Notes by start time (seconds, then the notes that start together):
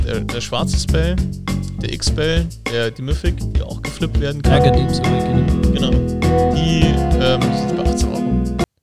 0.13 G#1, shaker
0.29 cross-stick, shaker
0.44 shaker
0.59 F#1, shaker
0.73 kick, cross-stick, shaker
0.88 C#2, kick, shaker
1.03 shaker
1.18 F#1, kick, shaker
1.33 shaker
1.48 F#1, cross-stick, shaker
1.63 shaker
1.78 G#1
1.93 shaker
2.07 A1, kick, shaker
2.23 shaker
2.37 kick, shaker
2.51 shaker
2.66 cross-stick, shaker
2.82 shaker
3.11 kick, shaker
3.25 A1, kick, shaker
3.40 G#1, shaker
3.55 kick
3.70 A1, shaker
3.85 A1, cross-stick, shaker
4.00 A1, shaker
4.15 A2, kick
4.30 shaker
4.44 E1 E2 B2 E3 G#3 B3 F#4, kick, shaker
4.60 shaker
4.74 E3 G#3 B3 F#4, kick
4.89 F#1, shaker
5.04 E2 B2 E3 G#3 B3 F#4, cross-stick, shaker
5.20 shaker
5.32 E1 E3 G#3 B3 F#4
5.48 E3 G#3 B3 F#4, kick, shaker
5.63 B1, kick, shaker
5.77 E3 G#3 B3 F#4, shaker
5.92 E1, kick
6.08 shaker
6.22 E1 E2 B2 E3 G#3 B3 F#4, cross-stick, shaker
6.38 shaker
6.51 C#2 F3 G#3 B3 F4, shaker
6.66 G#3 B3 F4, shaker
6.81 C#2 C#3 F3 G#3 B3 F4, kick, shaker
6.97 shaker
7.11 F3 G#3 B3 F4, kick, shaker
7.25 shaker
7.40 C#3 F3 G#3 B3 F4, cross-stick, shaker
7.57 shaker
7.70 F3 G#3 B3 F4
7.85 G#3 B3 F4, kick, cross-stick, shaker
8.00 kick, shaker
8.14 G#3 B3 F4, shaker
8.30 B1
8.45 shaker
8.58 C#2 C#3 F3 G#3 B3 F4, cross-stick, shaker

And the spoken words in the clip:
der, der schwarze Spell, der X-Spell, der die Mythic, die auch geflippt werden kann. Agadeem's Awakening. Genau. Die ähm, liegt jetzt bei 18 Euro.